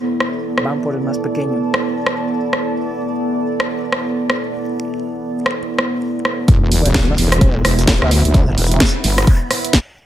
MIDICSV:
0, 0, Header, 1, 6, 480
1, 0, Start_track
1, 0, Tempo, 465116
1, 929, Time_signature, 4, 2, 24, 8
1, 10136, End_track
2, 0, Start_track
2, 0, Title_t, "Ambient pad"
2, 0, Program_c, 0, 92
2, 0, Note_on_c, 0, 59, 84
2, 0, Note_on_c, 0, 64, 64
2, 0, Note_on_c, 0, 74, 83
2, 0, Note_on_c, 0, 83, 65
2, 560, Note_on_c, 0, 81, 71
2, 689, Note_off_c, 0, 83, 0
2, 6689, Note_off_c, 0, 81, 0
2, 7174, Note_on_c, 0, 76, 90
2, 8351, Note_on_c, 0, 83, 75
2, 8419, Note_off_c, 0, 74, 0
2, 10136, Note_off_c, 0, 59, 0
2, 10136, Note_off_c, 0, 64, 0
2, 10136, Note_off_c, 0, 76, 0
2, 10136, Note_off_c, 0, 83, 0
2, 10136, End_track
3, 0, Start_track
3, 0, Title_t, "Analog synth pad"
3, 0, Program_c, 1, 89
3, 0, Note_on_c, 1, 59, 78
3, 0, Note_on_c, 1, 64, 71
3, 0, Note_on_c, 1, 69, 89
3, 6648, Note_off_c, 1, 59, 0
3, 6648, Note_off_c, 1, 64, 0
3, 6648, Note_off_c, 1, 69, 0
3, 6688, Note_on_c, 1, 64, 78
3, 6688, Note_on_c, 1, 71, 91
3, 6689, Note_on_c, 1, 59, 85
3, 10136, Note_off_c, 1, 59, 0
3, 10136, Note_off_c, 1, 64, 0
3, 10136, Note_off_c, 1, 71, 0
3, 10136, End_track
4, 0, Start_track
4, 0, Title_t, "Wobble bass"
4, 0, Program_c, 2, 39
4, 6689, Note_on_c, 2, 28, 95
4, 7050, Note_off_c, 2, 28, 0
4, 7072, Note_on_c, 2, 28, 95
4, 7393, Note_off_c, 2, 28, 0
4, 7409, Note_on_c, 2, 28, 98
4, 7874, Note_off_c, 2, 28, 0
4, 7890, Note_on_c, 2, 28, 97
4, 8114, Note_off_c, 2, 28, 0
4, 8130, Note_on_c, 2, 28, 96
4, 8250, Note_off_c, 2, 28, 0
4, 8274, Note_on_c, 2, 38, 102
4, 8491, Note_off_c, 2, 38, 0
4, 8514, Note_on_c, 2, 38, 97
4, 8731, Note_off_c, 2, 38, 0
4, 8755, Note_on_c, 2, 31, 101
4, 8835, Note_off_c, 2, 31, 0
4, 8851, Note_on_c, 2, 28, 96
4, 9075, Note_off_c, 2, 28, 0
4, 9331, Note_on_c, 2, 31, 98
4, 9555, Note_off_c, 2, 31, 0
4, 10136, End_track
5, 0, Start_track
5, 0, Title_t, "Sub drop"
5, 0, Program_c, 3, 103
5, 6689, Note_on_c, 3, 60, 75
5, 8609, Note_off_c, 3, 60, 0
5, 10136, End_track
6, 0, Start_track
6, 0, Title_t, "Drums"
6, 211, Note_on_c, 9, 37, 61
6, 314, Note_off_c, 9, 37, 0
6, 594, Note_on_c, 9, 37, 61
6, 697, Note_off_c, 9, 37, 0
6, 1795, Note_on_c, 9, 37, 67
6, 1898, Note_off_c, 9, 37, 0
6, 2131, Note_on_c, 9, 37, 65
6, 2234, Note_off_c, 9, 37, 0
6, 2611, Note_on_c, 9, 37, 60
6, 2714, Note_off_c, 9, 37, 0
6, 3714, Note_on_c, 9, 37, 67
6, 3818, Note_off_c, 9, 37, 0
6, 4050, Note_on_c, 9, 37, 68
6, 4153, Note_off_c, 9, 37, 0
6, 4433, Note_on_c, 9, 37, 65
6, 4537, Note_off_c, 9, 37, 0
6, 5634, Note_on_c, 9, 37, 68
6, 5737, Note_off_c, 9, 37, 0
6, 5970, Note_on_c, 9, 37, 64
6, 6073, Note_off_c, 9, 37, 0
6, 6451, Note_on_c, 9, 37, 60
6, 6554, Note_off_c, 9, 37, 0
6, 6689, Note_on_c, 9, 36, 116
6, 6691, Note_on_c, 9, 42, 56
6, 6792, Note_off_c, 9, 36, 0
6, 6794, Note_off_c, 9, 42, 0
6, 6931, Note_on_c, 9, 46, 106
6, 7034, Note_off_c, 9, 46, 0
6, 7075, Note_on_c, 9, 42, 70
6, 7166, Note_on_c, 9, 38, 127
6, 7169, Note_on_c, 9, 36, 109
6, 7172, Note_off_c, 9, 42, 0
6, 7172, Note_on_c, 9, 42, 55
6, 7269, Note_off_c, 9, 38, 0
6, 7273, Note_off_c, 9, 36, 0
6, 7275, Note_off_c, 9, 42, 0
6, 7411, Note_on_c, 9, 46, 107
6, 7514, Note_off_c, 9, 46, 0
6, 7555, Note_on_c, 9, 37, 69
6, 7555, Note_on_c, 9, 42, 73
6, 7650, Note_on_c, 9, 36, 127
6, 7652, Note_off_c, 9, 42, 0
6, 7652, Note_on_c, 9, 42, 54
6, 7659, Note_off_c, 9, 37, 0
6, 7753, Note_off_c, 9, 36, 0
6, 7755, Note_off_c, 9, 42, 0
6, 7892, Note_on_c, 9, 37, 68
6, 7892, Note_on_c, 9, 46, 104
6, 7996, Note_off_c, 9, 37, 0
6, 7996, Note_off_c, 9, 46, 0
6, 8036, Note_on_c, 9, 42, 67
6, 8127, Note_on_c, 9, 38, 122
6, 8130, Note_on_c, 9, 36, 104
6, 8133, Note_off_c, 9, 42, 0
6, 8133, Note_on_c, 9, 42, 54
6, 8230, Note_off_c, 9, 38, 0
6, 8233, Note_off_c, 9, 36, 0
6, 8236, Note_off_c, 9, 42, 0
6, 8276, Note_on_c, 9, 37, 70
6, 8372, Note_on_c, 9, 46, 105
6, 8380, Note_off_c, 9, 37, 0
6, 8475, Note_off_c, 9, 46, 0
6, 8515, Note_on_c, 9, 42, 72
6, 8610, Note_on_c, 9, 36, 121
6, 8611, Note_off_c, 9, 42, 0
6, 8611, Note_on_c, 9, 42, 55
6, 8713, Note_off_c, 9, 36, 0
6, 8715, Note_off_c, 9, 42, 0
6, 8851, Note_on_c, 9, 46, 104
6, 8954, Note_off_c, 9, 46, 0
6, 8994, Note_on_c, 9, 42, 67
6, 9084, Note_on_c, 9, 38, 127
6, 9090, Note_off_c, 9, 42, 0
6, 9090, Note_on_c, 9, 36, 116
6, 9090, Note_on_c, 9, 42, 55
6, 9187, Note_off_c, 9, 38, 0
6, 9193, Note_off_c, 9, 36, 0
6, 9193, Note_off_c, 9, 42, 0
6, 9329, Note_on_c, 9, 46, 110
6, 9432, Note_off_c, 9, 46, 0
6, 9474, Note_on_c, 9, 37, 67
6, 9474, Note_on_c, 9, 42, 70
6, 9570, Note_off_c, 9, 42, 0
6, 9570, Note_on_c, 9, 36, 125
6, 9570, Note_on_c, 9, 42, 53
6, 9577, Note_off_c, 9, 37, 0
6, 9673, Note_off_c, 9, 36, 0
6, 9673, Note_off_c, 9, 42, 0
6, 9810, Note_on_c, 9, 37, 62
6, 9810, Note_on_c, 9, 46, 113
6, 9913, Note_off_c, 9, 37, 0
6, 9913, Note_off_c, 9, 46, 0
6, 9954, Note_on_c, 9, 42, 65
6, 10044, Note_on_c, 9, 38, 123
6, 10050, Note_off_c, 9, 42, 0
6, 10050, Note_on_c, 9, 36, 105
6, 10050, Note_on_c, 9, 42, 51
6, 10136, Note_off_c, 9, 36, 0
6, 10136, Note_off_c, 9, 38, 0
6, 10136, Note_off_c, 9, 42, 0
6, 10136, End_track
0, 0, End_of_file